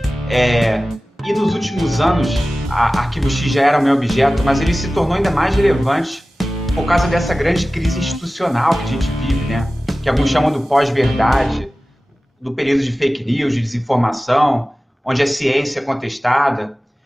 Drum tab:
CC |----------------|x---------------|----------------|x---------------|
HH |x-x-x-x---------|--o-o-o-o-o-o-o-|o-o-o-o-o-o-o-o-|--o-o-o-o-o-o-o-|
SD |----o----o--oo-o|----o-------o---|----o-------o---|----o-------o---|
T1 |--------o-------|----------------|----------------|----------------|
T2 |----------oo----|----------------|----------------|----------------|
FT |--------------o-|----------------|----------------|----------------|
BD |o---------------|o-----o-------o-|o-----o-------o-|o-----o-------o-|

CC |--------------x-|----------------|
HH |o-o-o-o-o-o-----|----------------|
SD |----o-----------|----------------|
T1 |------------o---|----------------|
T2 |----------------|----------------|
FT |----------------|----------------|
BD |o-----o-------o-|----------------|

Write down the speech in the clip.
É, e nos últimos anos, a Arquivo X já era o meu objeto, mas ele se tornou ainda mais relevante por causa dessa grande crise institucional que a gente vive, né? Que alguns chamam do pós-verdade, do período de fake news, de desinformação, onde a ciência é contestada.